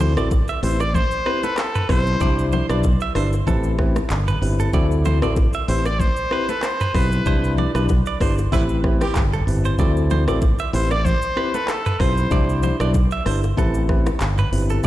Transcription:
Already playing: D2 C4 E4 F#4 A4
0.00 C5, low bongo, low conga, shaker
0.17 A1 C4 E4 F#4 A4 D5, cross-stick, shaker
0.31 kick, high bongo, shaker
0.48 E5, shaker
0.63 A1 C4 E4 G4 B4 C5, open hi-hat, low bongo
0.80 D5, cross-stick, high bongo, shaker
0.94 C5, kick, low conga, shaker
1.11 shaker
1.26 C4 E4 G4 B4, cross-stick
1.43 A4 B4, low bongo, shaker
1.58 A4, cross-stick, clap, high bongo, shaker
1.75 B4, mid tom, shaker
1.89 B1 C4 E4 G4 B4 C5, kick, cross-stick, open hi-hat
2.07 shaker
2.20 C2 D4 E4 G4 C5 D5, kick, low conga, shaker
2.39 shaker
2.52 C5, low bongo, low conga, shaker
2.69 B1 D4 E4 G4 B4 D5, cross-stick, shaker
2.83 kick, high bongo, shaker
3.00 E5, shaker
3.15 G1 D4 E4 G4 B4 C5, cross-stick, open hi-hat, low bongo
3.33 high bongo, shaker
3.47 A1 C4 E4 G4 A4 B4, kick, low conga, shaker
3.63 shaker
3.78 C4 E4 G4 B4, kick, cross-stick
3.96 cross-stick, low bongo, shaker
4.10 G1, clap, high bongo, shaker
4.28 B4, mid tom, shaker
4.42 G1 C4 E4 G4 B4, open hi-hat
4.60 A4, shaker
4.73 D2 C4 E4 F#4 A4 D5, kick, low conga, shaker
4.91 shaker
5.05 C5, low bongo, low conga, shaker
5.22 A1 C4 E4 F#4 A4 D5, cross-stick, shaker
5.36 kick, high bongo, shaker
5.53 E5, shaker
5.68 A1 C4 E4 G4 B4 C5, open hi-hat, low bongo
5.85 D5, cross-stick, high bongo, shaker
6.00 C5, kick, low conga, shaker
6.16 shaker
6.31 C4 E4 G4 B4, cross-stick
6.49 A4 B4, low bongo, shaker
6.63 C5, cross-stick, clap, high bongo, shaker
6.80 B4, mid tom, shaker
6.94 B1 C4 E4 G4 B4 C5, kick, cross-stick, open hi-hat
7.12 shaker
7.26 C2 D4 E4 G4 B4 C5, kick, low conga, shaker
7.44 shaker
7.58 D5, low bongo, low conga
7.75 B1 D4 E4 G4 B4, cross-stick, shaker
7.89 kick, high bongo, shaker
8.06 D5, shaker
8.21 G1 D4 E4 G4 B4 C5, kick, cross-stick, open hi-hat, low bongo, shaker
8.38 high bongo, shaker
8.52 A1 C3 A3 C4 E4 G4 B4, kick, low conga, shaker
8.69 shaker
8.84 C4 E4 G4 B4, kick, cross-stick
9.01 E3 C4 G4, cross-stick, low bongo, shaker
9.15 G1, kick, clap, high bongo, shaker
9.33 A4, mid tom, shaker
9.47 G1 C4 E4 G4 B4, mid tom, open hi-hat, shaker
9.65 C5, shaker
9.79 D2 C4 E4 F#4 A4 D5, kick, low conga, shaker
9.97 shaker
10.10 C5, low bongo, low conga, shaker
10.27 A1 C4 E4 F#4 A4 D5, cross-stick, shaker
10.42 kick, high bongo, shaker
10.59 E5, shaker
10.73 A1 C4 E4 G4 B4 C5, open hi-hat, low bongo
10.91 D5, cross-stick, high bongo, shaker
11.05 C5, kick, low conga, shaker
11.22 shaker
11.36 C4 E4 G4 B4, cross-stick
11.54 A4 B4, low bongo, shaker
11.68 A4, cross-stick, clap, high bongo, shaker
11.86 B4, mid tom, shaker
11.99 B1 C4 E4 G4 B4 C5, kick, cross-stick, open hi-hat
12.17 shaker
12.31 C2 D4 E4 G4 C5 D5, kick, low conga, shaker
12.49 shaker
12.63 C5, low bongo, low conga, shaker
12.80 B1 D4 E4 G4 B4 D5, cross-stick, shaker
12.94 kick, high bongo, shaker
13.11 E5, shaker
13.26 G1 D4 E4 G4 B4 C5, cross-stick, open hi-hat, low bongo
13.43 high bongo, shaker
13.57 A1 C4 E4 G4 A4 B4, kick, low conga, shaker
13.74 shaker
13.89 C4 E4 G4 B4, kick, cross-stick
14.06 cross-stick, low bongo, shaker
14.21 G1, clap, high bongo, shaker
14.38 B4, mid tom, shaker
14.52 G1 C4 E4 G4 B4, open hi-hat
14.70 A4, shaker
14.83 shaker

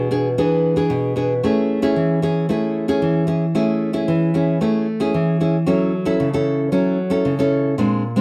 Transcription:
Already playing: B2
0.11 B3 D4 G#4
0.38 E3 B3 D4 G#4
0.76 B3 D4 G#4
0.90 B2
1.16 B3 D4 G#4
1.43 A3 C#4 E4 G#4
1.82 C#4 E4 G#4
1.96 E3
2.22 C#4 E4 G#4
2.49 A3 C#4 E4 G#4
2.88 C#4 E4 G#4
3.02 E3
3.27 C#4 E4 G#4
3.55 A3 C#4 E4 G#4
3.93 C#4 E4 G#4
4.08 E3
4.34 C#4 E4 G#4
4.61 A3 C#4 E4 G#4
5.00 C#4 E4 G#4
5.14 E3
5.40 C#4 E4 G#4
5.66 F#3 C#4 E4 A4
6.05 C#4 E4 A4
6.20 C#3
6.33 C#4 E4 A4
6.72 F#3 C#4 E4 A4
7.10 C#4 E4 A4
7.25 C#3
7.39 C#4 E4 A4
7.78 A#2 G#3 C4 D4
8.16 G#3 C4 D4

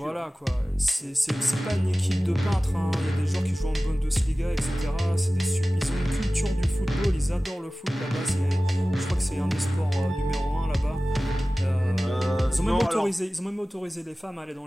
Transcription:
0.47 F#1 A4, kick, closed hi-hat
0.88 closed hi-hat
1.29 snare, closed hi-hat
1.53 snare
1.70 F#2, closed hi-hat
1.94 closed hi-hat
2.11 closed hi-hat
2.36 snare
2.52 kick, closed hi-hat
2.93 snare, closed hi-hat
3.34 closed hi-hat
3.59 E1
3.75 closed hi-hat
4.16 kick, closed hi-hat
4.57 snare, closed hi-hat
4.81 closed hi-hat
4.99 F#2, closed hi-hat
5.40 closed hi-hat
5.63 closed hi-hat
5.81 F#1, snare, closed hi-hat
6.06 snare
6.23 G#1, closed hi-hat
6.46 closed hi-hat
6.63 kick, closed hi-hat
6.88 snare
7.04 F#1, kick, closed hi-hat
7.45 closed hi-hat
7.86 snare, closed hi-hat
8.11 snare
8.28 F#2, closed hi-hat
8.51 closed hi-hat
8.69 closed hi-hat
8.93 snare
9.10 kick, closed hi-hat
9.51 snare, closed hi-hat
9.92 closed hi-hat
10.17 F#1
10.33 closed hi-hat
10.74 kick, closed hi-hat
11.15 snare, closed hi-hat
11.39 closed hi-hat
11.57 F#2, closed hi-hat
11.98 closed hi-hat
12.21 closed hi-hat
12.39 F#1, kick, closed hi-hat
12.80 F#2, snare, closed hi-hat

